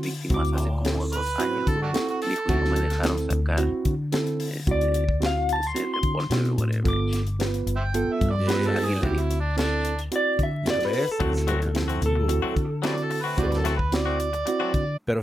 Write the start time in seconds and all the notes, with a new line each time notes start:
Already playing: D3 C4 E4 F#4 C6
0.03 open hi-hat
0.30 D2 C4 E4 F#4, kick, closed hi-hat
0.34 D6
0.45 closed hi-hat
0.58 closed hi-hat
0.84 C4 E4 A4, snare, closed hi-hat
1.13 B4, closed hi-hat
1.26 closed hi-hat
1.39 C4 E4 F#4, closed hi-hat
1.67 D3 A4, kick, closed hi-hat
1.82 A3 D4 F#4
1.93 C4 E4 A4, snare, closed hi-hat
2.09 F#4, closed hi-hat
2.22 A4, open hi-hat
2.36 closed hi-hat
2.48 D2 C4 E4 F#4 A4, kick, closed hi-hat
2.65 snare
2.76 closed hi-hat
2.90 snare, closed hi-hat
3.03 C4 E4 A4, snare, closed hi-hat
3.18 closed hi-hat
3.30 D2, closed hi-hat
3.58 C4 E4 F#4, closed hi-hat
3.72 muted fingered electric bass stroke
3.85 D3, kick, closed hi-hat
4.12 C4 E4 A4, snare, closed hi-hat
4.27 closed hi-hat
4.40 open hi-hat
4.67 D2 C4 E4 F#4, kick, closed hi-hat
4.71 D5
4.81 closed hi-hat
4.94 closed hi-hat
5.09 kick
5.20 C4 E4 F#4, snare, closed hi-hat
5.26 F5
5.49 A5, closed hi-hat
5.63 C6, closed hi-hat
5.75 C4 E4 F#4, closed hi-hat
5.94 C6
6.03 D3, kick, closed hi-hat
6.19 snare
6.30 B2 C4 E4 F#4, snare, closed hi-hat
6.45 closed hi-hat
6.58 A2, closed hi-hat
6.73 closed hi-hat
6.84 G1 B3 F4 A4, kick, closed hi-hat
6.88 D6
7.13 snare, closed hi-hat
7.27 closed hi-hat
7.39 B3 F4 B4, snare, closed hi-hat
7.54 closed hi-hat
7.66 G1, closed hi-hat
7.76 C5 E5 G5
7.94 B3 F4 A4, closed hi-hat
8.12 E5
8.21 G2, kick, closed hi-hat
8.31 D5
8.48 B3 F4 G4 B4, snare, closed hi-hat
8.63 closed hi-hat
8.67 A4
8.76 open hi-hat
8.85 G#4
9.02 D2 C4 E4 F#4 G4, kick, closed hi-hat
9.18 E4, closed hi-hat
9.31 closed hi-hat
9.40 D4
9.57 C4 D4 E4 A4, snare, closed hi-hat
9.85 closed hi-hat
9.99 closed hi-hat
10.11 C4 E4 F#4, closed hi-hat
10.16 D5
10.39 D3, kick, closed hi-hat
10.43 E5
10.65 C4 E4 F#4, snare, closed hi-hat
10.70 D5
10.80 snare, closed hi-hat
10.85 B4
10.93 open hi-hat
11.08 A4, closed hi-hat
11.20 D2 F#3 A3 C4 E4 F#4, kick, closed hi-hat
11.34 muted clean electric guitar stroke, snare
11.47 F#3 A3 C4 F#4, closed hi-hat
11.61 muted clean electric guitar stroke, closed hi-hat
11.74 C4 E4 A4, snare, closed hi-hat
11.88 A3 C4 F#4, closed hi-hat
12.01 D2, muted clean electric guitar stroke, closed hi-hat
12.06 A4
12.15 muted clean electric guitar stroke
12.28 C4 E4 F#4, muted clean electric guitar stroke, closed hi-hat
12.42 F#3 A3 C4 F#4
12.56 D3, muted clean electric guitar stroke, kick, closed hi-hat
12.82 F#3 A3 C4 E4 F#4 G4 B4 D5, snare, closed hi-hat
12.97 muted clean electric guitar stroke, closed hi-hat
13.03 A4
13.10 muted clean electric guitar stroke, open hi-hat
13.21 C4 F#4 B4
13.26 A3
13.37 D2 C4 E4 F#4 G4 B4 D5, kick, closed hi-hat
13.51 muted clean electric guitar stroke, snare, closed hi-hat
13.58 A4
13.64 F#3 A3 C4 F#4, snare, closed hi-hat
13.76 B4, muted clean electric guitar stroke, kick
13.92 C4 E4 F#4 D5, snare, closed hi-hat
14.05 A3 C4 F#4
14.19 muted clean electric guitar stroke, closed hi-hat
14.33 muted clean electric guitar stroke, closed hi-hat
14.46 C4 E4 F#4, muted clean electric guitar stroke, closed hi-hat
14.60 F#3 A3 C4 F#4
14.73 D3, muted clean electric guitar stroke, kick, closed hi-hat